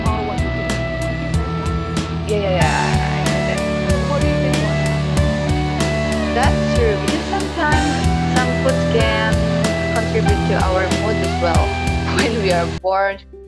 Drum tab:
CC |--------|x-------|--------|x-------|
RD |--------|xxxxxxxx|xxxxxxxx|-xxxxxxx|
HH |xxxxxxxx|--------|--------|--------|
SD |--o---o-|--o---o-|--o---oo|--o---o-|
BD |oo--oo--|oo--oo--|oo--oo--|oo--oo--|

CC |--------|
RD |xxxxxxxx|
HH |--------|
SD |--o---oo|
BD |oo--oo--|